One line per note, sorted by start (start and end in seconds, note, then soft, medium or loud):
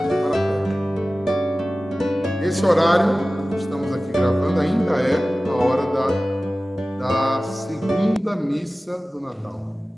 0.00 0.30 A2 medium
0.00 0.19 E3 medium
0.00 0.34 A3 medium
0.04 0.34 C#4 medium
0.10 0.32 F#4 medium
0.10 0.33 D5 medium
0.33 2.22 G2 medium
0.33 1.25 G4 medium
0.33 1.24 E5 loud
0.65 2.09 G3 soft
0.96 1.28 A3 soft
1.27 1.90 C#4 soft
1.27 1.97 F#4 medium
1.27 1.98 D5 medium
1.59 2.88 A3 soft
1.91 2.88 C#4 medium
2.00 2.23 D4 medium
2.00 2.25 B4 medium
2.24 4.11 G2 medium
2.24 2.70 E4 medium
2.24 2.71 C#5 medium
2.58 4.00 G3 soft
2.89 3.50 A3 soft
3.19 3.82 C#4 soft
3.51 4.15 A3 medium
3.83 4.15 C#4 soft
4.14 6.06 F#2 medium
4.14 5.09 F#4 medium
4.14 5.08 D5 medium
4.49 5.95 F#3 soft
4.80 5.44 A3 soft
5.12 5.58 D4 medium
5.12 5.59 B4 medium
5.45 6.10 A3 soft
5.60 6.07 C#4 soft
5.60 6.08 A4 medium
5.77 6.09 D4 soft
6.09 7.07 G2 medium
6.09 6.77 D4 medium
6.09 7.06 B4 medium
6.42 6.76 G3 soft
6.78 7.08 G3 soft
6.78 7.08 D4 soft
7.10 8.13 A2 soft
7.10 7.86 E4 medium
7.10 7.86 C#5 medium
7.47 7.80 G3 soft
7.82 8.13 G3 soft
7.82 8.14 A3 soft
7.89 8.15 F#4 soft
7.89 8.15 D5 medium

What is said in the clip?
para a terra. Esse horário que estamos aqui gravando ainda é a hora da, da segunda missa do Natal,